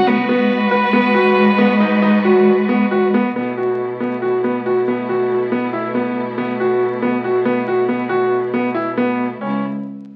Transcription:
Already playing: C#2 C#3 A3 D#4 F#4
0.07 B3 B4
0.28 G#2 G#3 B3 B4
0.71 B4
0.93 B3
1.14 F#4
1.58 B3
1.80 D#4
2.02 D#4
2.25 F#4
2.69 B3
2.91 F#4
3.14 B3
3.36 B2 A3 B3 E4
3.57 F#4
4.00 B3
4.22 F#4
4.44 B3
4.66 F#4
4.88 B3
5.09 F#4
5.52 B3
5.73 E4
5.95 B3
6.38 B3
6.60 F#4
7.02 B3
7.24 F#4
7.45 B3
7.68 F#4
7.89 B3
8.09 F#4
8.54 B3
8.74 E4
8.97 B3
9.41 C#2 C#3 B3 C#4 E4

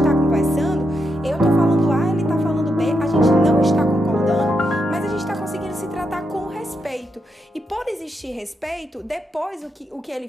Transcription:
Already playing: D#2 D#3 G3 C#4
1.40 A2 E3 G3 C#4
2.26 D#4
2.77 E4
3.14 G#2 D#3
3.18 F#3 A#3
3.23 C4 F4
4.14 G#4
4.21 C5
4.29 F5
4.39 G#5
4.49 C6
4.59 F6
4.71 G#6

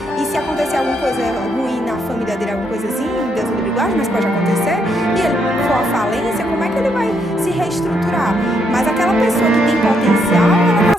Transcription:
Already playing: A#1 G3 D4 G4
0.07 D4 G4 A5
0.33 C2 F4 G5
0.60 C4 F4 G4
0.86 C4 F4 G4
1.12 C2 C4 E4
1.38 G3 C4 E4 G4
1.64 A3 C4 E4 G4
1.89 F2 F3 F4 A4
2.13 G3 C4
2.40 F4
2.64 A3 E4 A4 C5
2.89 C4 C5
3.14 F4
3.37 A#1 A#3 D4 A#4
3.62 D4
3.87 A3 F4
4.10 G3 G4 A#4
4.35 F3 D5
4.59 F4
4.83 A1 A3 F4
5.08 C4
5.22 A#3
5.33 C4 F4 C5
5.57 A#1 D4 F4
5.83 A#3 D4
6.08 A3 F4 G4
6.33 C2 G3 E4 G4
6.59 C4
6.85 E4
7.09 F3 G4
7.23 E3
7.35 D3 C5
7.49 C3
7.60 D3 E4
7.74 E3
7.87 F2 F3 F4 A4
8.11 G3 C4
8.37 A#3 F4
8.60 A3 E4 A4 C5
8.85 C4 C5
9.09 A3 F4
9.33 A#1 A#3 D4 D5
9.59 D4
9.82 A3 F4
10.06 G3 D4 A#4
10.29 F3 D5
10.55 F4
10.79 A1 A3 F4 C5

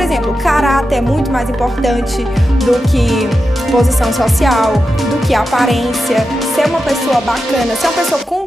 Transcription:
Already playing: G1 D3 G3 A#3 G4 A#4 F5
0.11 A#4
0.23 D5
0.35 A#4, closed hi-hat
0.46 A#3 G4 D5, closed hi-hat
0.59 G4, cross-stick, high conga
0.70 A#4
0.83 D5, closed hi-hat
0.94 closed hi-hat
1.06 A#4, mid tom
1.18 A#3 G4 D5, high conga
1.30 A#4, closed hi-hat
1.42 D5, closed hi-hat
1.54 cross-stick
1.65 A#3 G4 G5
1.78 D5, cross-stick, closed hi-hat, high conga
1.89 G5, closed hi-hat
2.02 A#3 G4 D5
2.13 G4
2.25 G4, closed hi-hat
2.37 A#2 A#3 C4 D4 A#4 D5, kick, snare, closed hi-hat, riser
2.49 A#4, high conga
2.61 C5, open hi-hat
2.73 C5 D5, snare, closed hi-hat
2.84 D5, kick, closed hi-hat
2.97 C5, mid tom
3.08 C4 A#4 D5, snare, open hi-hat, high conga
3.21 C5, closed hi-hat
3.32 C5 D5, kick, snare, closed hi-hat
3.56 C4 A#4 C5 F5, open hi-hat
3.68 closed hi-hat, high conga
3.80 D5, kick, closed hi-hat
3.92 C5
4.04 D5, snare, open hi-hat
4.16 C5, closed hi-hat
4.27 C4 A#4 D5, kick, snare, closed hi-hat
4.40 A#4, high conga
4.51 C5, open hi-hat
4.64 C5 D5, closed hi-hat
4.75 D5, kick, closed hi-hat
4.87 C5, mid tom
4.99 C4 A#4 D5, snare, open hi-hat, high conga
5.11 C5, closed hi-hat
5.23 C5 D5, kick, snare, closed hi-hat
5.46 C5, open hi-hat
5.59 snare, closed hi-hat, high conga
5.70 D5, kick, closed hi-hat
5.83 C5
5.94 C4 A#4 D5 F5, snare, open hi-hat
6.06 C5, closed hi-hat
6.18 C4 A#4 D5, kick, snare, closed hi-hat
6.30 A#4, high conga
6.42 C5, snare, open hi-hat
6.54 C5 D5, closed hi-hat
6.65 D5, kick, snare, closed hi-hat
6.78 C5, mid tom
6.89 C4 A#4 D5, snare, open hi-hat, high conga
7.02 C5, closed hi-hat
7.13 C5 D5, kick, snare, closed hi-hat
7.37 C4 A#4 C5 F5, snare, open hi-hat
7.49 closed hi-hat, high conga
7.61 D5, kick, snare, closed hi-hat
7.73 C5
7.84 D5, snare, open hi-hat
7.97 C5, closed hi-hat
8.08 C4 A#4 D5, kick, snare, closed hi-hat

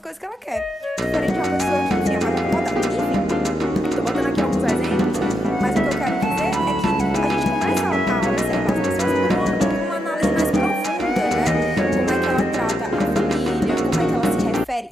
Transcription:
0.53 D#5
0.82 C#5
0.98 B1 D#5, high conga, high timbale, maracas
1.13 A#3 C#4 D#4 F#4, high conga, high timbale, maracas
1.28 F#5, high conga, low timbale, maracas
1.36 A#3 C#4 D#4 F#4
1.44 F#2, high conga, high timbale, maracas
1.60 G#5, high conga, high timbale, maracas
1.67 A#3 C#4 D#4 F#4
1.75 high conga, maracas
1.90 F2 A#3 C#4 D#4 G#4 F#5, high conga, high timbale, low timbale, maracas
2.06 D#5, high conga, maracas
2.21 G#3 B3 D#4 G4 F5, high conga, high timbale, maracas
2.37 high conga, high timbale, maracas
2.45 G#3 B3 D#4 G4
2.52 high conga, low timbale, maracas
2.67 A#1, high conga, high timbale, maracas
2.75 G#3 B3 D#4 G4
2.83 high conga, high timbale, maracas
2.99 G#3 C4 D4 F4, high conga, maracas
3.14 D#2 F5, high conga, high timbale, low timbale, maracas
3.29 G#3 C4 D4 F4 C5, high timbale, maracas
3.45 high conga, high timbale, maracas
3.60 A#3 C#4 D#4 F#4, high conga, high timbale, maracas
3.76 high conga, low timbale, maracas
3.83 A#3 C#4 D#4 F#4
3.91 A#1, high conga, high timbale, maracas
4.07 high conga, high timbale, maracas
4.14 A#3 C#4 D#4 F#4
4.22 high conga, maracas
4.37 E2 A#3 C#4 D#4 G#4, high conga, high timbale, low timbale, maracas
4.53 high conga, maracas
4.68 G3 B3 D4 F#4, high conga, high timbale, maracas
4.84 high conga, high timbale, maracas
4.91 G3 B3 D4 F#4
4.99 high conga, high timbale, maracas
5.14 A1, high conga, high timbale, maracas
5.21 G3 B3 D4 F#4
5.30 high conga, maracas
5.44 G3 B3 C#4 E4 F#5, high conga, maracas
5.60 D2, high conga, maracas
5.76 G3 B3 C#4 E4 E5, high conga, low timbale, maracas
5.91 F#5, high conga, high timbale, maracas
6.07 F#3 A3 C#4 E4, high conga, high timbale, maracas
6.22 A5, high conga, low timbale, maracas
6.30 F#3 A3 C#4 E4
6.37 D2, high conga, high timbale, maracas
6.53 B5, high conga, high timbale, maracas
6.60 F#3 A3 C#4 E4
6.69 high conga, maracas
6.83 C#2 F#3 A3 C#4 E4 A5, high conga, high timbale, low timbale, maracas
6.99 F#5, high conga, maracas
7.14 G#3 B3 D#4 E4 G#5, high timbale, maracas
7.30 high conga, high timbale, maracas
7.37 G#3 B3 D#4 E4
7.46 high conga, low timbale, maracas
7.61 F#2, high conga, high timbale, maracas
7.67 G#3 B3 D#4 E4
7.77 high conga, high timbale, maracas
7.91 G#3 A#3 C#4 E4 E5, high conga, maracas
8.07 B1, high conga, high timbale, low timbale, maracas
8.22 G#3 A#3 C#4 F#4 C#5, high conga, high timbale, maracas
8.37 D#5, high conga, high timbale, maracas
8.53 F#3 A#3 C#4 D#4, high conga, high timbale, maracas
8.69 C#5, high conga, low timbale, maracas
8.76 F#3 A#3 C#4 D#4
8.84 F#2, high conga, high timbale, maracas
8.99 B4, high conga, high timbale, maracas
9.07 F#3 A#3 C#4 D#4
9.15 high conga, maracas
9.30 A#1 F#3 A#3 C#4 F#4 D#5, high conga, high timbale, low timbale, maracas
9.46 high conga, maracas
9.60 A#1 A#3 C#4 E4 C#5, high conga, high timbale, maracas
9.92 C#5
10.07 D#5
10.22 D#2 A#3 C#4 D#4, high conga, high timbale, maracas
10.37 D#2 A#3 C#4 D#4, high conga, high timbale, maracas
10.53 D#2 A#3 C#4 D#4 G5, high conga, high timbale, maracas
10.85 G#5, high conga, high timbale, maracas
10.99 A#3 B3 D#4 F#4 F#5, high conga, high timbale, maracas
11.15 high conga, low timbale, maracas
11.23 A#3 B3 D#4 G#4
11.31 D#2, high conga, high timbale, maracas
11.46 D#5, high conga, low conga, high timbale, maracas
11.54 A#3 B3 D#4 G#4
11.61 high conga, maracas
11.76 F2 A#3 B3 D#4 F#4 C#5, high conga, high timbale, low timbale, maracas
11.92 high conga, maracas
12.07 G#3 C4 D#4 G4 C5, high conga, high timbale, maracas
12.23 high conga, high timbale, maracas
12.30 G#3 C4 D#4 G4
12.38 D#5, high conga, low timbale, maracas
12.53 A#1, high conga, high timbale, maracas
12.61 G#3 C4 D#4 G4
12.69 high conga, high timbale, maracas
12.85 D2, high conga, maracas
12.92 G#3 C4 D4 F4
13.00 D#2, high conga, high timbale, low timbale, maracas
13.16 G#3 C4 D4 F4, high conga, high timbale, maracas
13.31 high conga, high timbale, maracas
13.46 A#3 C#4 D#4 F#4, high conga, high timbale, maracas
13.62 high conga, low timbale, maracas
13.69 A#3 C#4 D#4 F#4
13.77 A#1, high conga, high timbale, maracas
13.92 high conga, low conga, high timbale, maracas
14.00 A#3 C#4 D#4 F#4
14.08 high conga, maracas
14.23 A#1 A#3 C#4 D#4 F#4, high conga, high timbale, low timbale, maracas
14.39 high conga, maracas
14.54 G#3 C4 D4 G4, high conga, high timbale, maracas

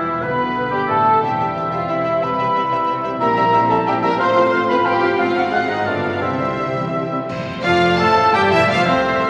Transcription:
Already playing: E1 E2 C3 E3 G3 C4 E4 G4 E5 G5
0.05 E4
0.14 C4
0.21 B1 B2 D3 B3 B4 B5
0.30 D4
0.39 G3
0.48 F4
0.56 G4
0.63 F4
0.71 G1 G2 G3 G4 F5 G5
0.87 A1 A2 A3 A4 F5 A5
0.98 G4
1.06 F4
1.14 D4
1.21 E1 E2 E3 G3 C4 E4 G4 E5 G5
1.31 C4
1.39 C4 E4 G4 E5
1.47 G4
1.55 E1 E2 C4 G4 C5 E5
1.64 E5
1.71 C4 F4 G4 E5 F5 G5
1.88 E1 E2 C4 E4 G4 E5 G5
1.97 C5
2.05 C4 G4 E5
2.14 C4
2.21 C2 C3 C4 G4 B4 E5 B5
2.31 G3
2.38 C4 G4 E5
2.47 E4
2.55 C2 C3 C4 G4 E5
2.64 C5
2.72 C4 G4 E5
2.81 G5
2.86 C2 C3 C4 G4 E5
2.97 G4
3.03 C4 E4 G4 E5
3.14 G3
3.20 A#1 A#2 G3 C4 E4 G4 A#4 E5 A#5
3.29 A#3
3.36 G3 C4 G4 E5
3.45 E4
3.52 A#1 A#2 G3 C4 G4 E5
3.62 C5
3.69 G3 C4 G4 A4 E5 A5
3.78 G5
3.86 A#1 A#2 G3 C4 G4 E5 G5
3.95 G4
4.02 G3 C4 E4 G4 A#4 E5 A#5
4.11 A#3
4.19 A1 A2 F3 C4 F4 C5 F5 C6
4.28 A3
4.35 F3 C4 F4 F5
4.45 F4
4.51 A1 A2 F3 C4 F4 F5
4.62 C5
4.68 F3 C4 F4 B4 F5 B5
4.77 C5
4.85 A1 A2 F3 C4 F4 G4 F5 G5
4.94 F4
5.01 F3 C4 F4 F5
5.10 A3
5.18 G#1 G#2 F3 C4 F4 F5
5.26 G#3
5.34 F3 C4 F#4 F5 F#5
5.42 F4
5.51 G#2 G#3 C4 F4 F#4 G#4 F5 F#5
5.59 G#3
5.67 G#3 C4 D#4 D#5 F#5
5.76 F#4
5.84 G1 G2 A3 B3 D4 F4 A4 D5 F5
5.93 D3
6.01 A3 B3 F5
6.20 C2 C3 G3 C4 E4 G4 C5 E5
6.30 G3
6.38 G3 C4 E5
6.48 E4
6.56 C3 G3 C4 G4 E5
6.65 C5
6.75 E3 G3 C4 E5
6.84 G5
6.92 D3 G3 C4 E5
7.01 G4
7.10 C3 G3 C4 E4 E5
7.19 G3
7.28 F2 C5, concert bass drum, crash
7.37 C3
7.47 C4
7.55 F4
7.63 F1 F2 F3 F4 A4 D5 F5
7.73 C5
7.82 F5
7.90 A5
7.98 A1 A2 A3 A4 C5 F5 A5
8.08 C5
8.25 F4
8.33 G1 G2 A2 G3 G4 D5 G5
8.43 A3
8.50 E1 E2 E3 C4 E4 E5
8.54 E4
8.60 F4
8.67 F1 F2 F3 F4 A4 C5 F5
8.78 C5
8.84 C2 C3 C4 C5
9.03 E5
9.13 C5
9.21 A4

